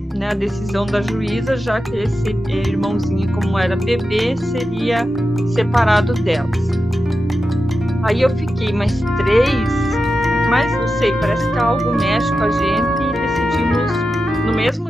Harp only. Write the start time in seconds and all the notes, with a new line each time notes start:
0.47 A#2
0.88 A#3
1.29 F4
1.72 A#4
2.12 F4
2.52 D4
2.90 A#2
3.28 A#3
3.67 F4
4.04 A#4
4.42 F4
4.80 D4
5.17 A#2
5.56 A#3
5.93 F4
6.33 A#4
6.69 F4
7.05 D4
7.42 A#2
7.81 A#3
8.19 F4
8.57 A#4
9.02 F4
9.47 D4
9.91 A#2
10.31 A#3
10.72 F4
11.13 A#4
11.53 F4
11.93 D4
12.32 C#2
12.73 A#3
13.13 F4
13.51 D#4
13.89 F4
14.28 D#4
14.65 A#1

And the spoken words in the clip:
né, a decisão da juíza, já que esse irmãozinho, como era bebê, seria separado delas. Aí eu fiquei, mas três? Mas não sei, parece que algo mexe com a gente e decidimos no mesmo